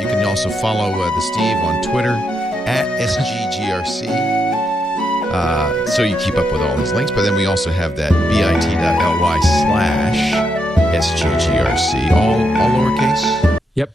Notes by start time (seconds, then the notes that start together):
0.03 B2 F#3 B3 D#4 F#4 D#5
0.48 F#3 B3 D#4 F#4 F#5
0.71 F#3 B3 D#4 F#4
0.92 F#3 B3 D#4 F#4 B5
1.16 F#3 B3 D#4 F#4 B5
1.37 F#2 C#3 F#3 A3 C#4 F#4 A5
1.82 F#3 A3 C#4 F#4 G#5
2.06 F#3 A3 C#4 F#4 G#5
2.27 F#3 A3 C#4 F#4 F#5
2.51 F#3 A3 C#4 F#4 D#5
2.72 B2 F#3 B3 D#4 F#4 D#5
3.16 F#3 B3 D#4 F#4 F#5
3.20 F#5
3.62 F#3 B3 D#4 F#4 G#5
3.86 F#3 B3 D#4 F#4
4.07 A2 E3 F#3 A3 C#4 F#4 F#5
4.51 F#3 A3 C#4 F#4 A5
4.67 A5
4.83 A5
4.95 F#3 A3 C#4 F#4 B5
5.21 F#3 A3 C#4 F#4 B4
5.41 B2 F#3 B3 D#4 F#4 B4
5.85 F#3 B3 D#4 F#4 D#5
6.10 F#3 B3 D#4 F#4 C#5
6.31 F#3 B3 D#4 F#4 B4
6.56 F#3 B3 D#4 F#4 A4
6.76 B2 F#3 B3 D#4 F#4 B4
7.21 F#3 B3 D#4 F#4
7.65 F#3 B3 D#4 F#4
8.09 E2 E3 G#3 B3 E4 F#4 D5, bodhran
8.35 E5
8.54 G#3 B3 E4 F#4 F#5, bodhran
8.77 G#5
8.97 G#3 B3 B5, bodhran
9.01 E4 F#4
9.21 G#3 B3 E4 B5
9.25 F#4
9.41 D2 D3 F#3 A3 F#4 A4 G#5, bodhran
9.64 A5
9.85 F#3 A3 F#5, bodhran
9.89 F#4 A4 F#5
10.11 F#3 A3 F#4 A4
10.31 F#3 A3 F#4 A4 E5, bodhran
10.55 D5
10.74 E2 E3 B3 F#4 E5, bodhran
10.78 G#4 E5
10.99 G#5
11.19 E3 B3 F#4 E5, bodhran
11.24 G#4
11.44 E3 B3 F#4 E5
11.49 G#4
11.64 E3 F#5, bodhran
11.68 B3 F#4 G#4
11.88 E3 B3 G#5
11.92 F#4 G#4
12.07 D2 D3 F#3 A3 F#4 F#5, bodhran
12.12 A4
12.28 A5
12.33 G#5
12.54 F#3 A3 F#4 A4 A5, bodhran
12.77 F#3 A3 F#4 A4 B5
12.97 F#3 A3 F#4 A4 A5, bodhran
13.22 F#3 A3 F#4 A4, bodhran
13.42 E2 E3 G#3 B3 E4 F#4 D5, bodhran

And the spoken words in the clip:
You can also follow uh, the Steve on Twitter at SGGRC. Uh, so you keep up with all his links. But then we also have that bit.ly slash SGGRC, all, all lowercase.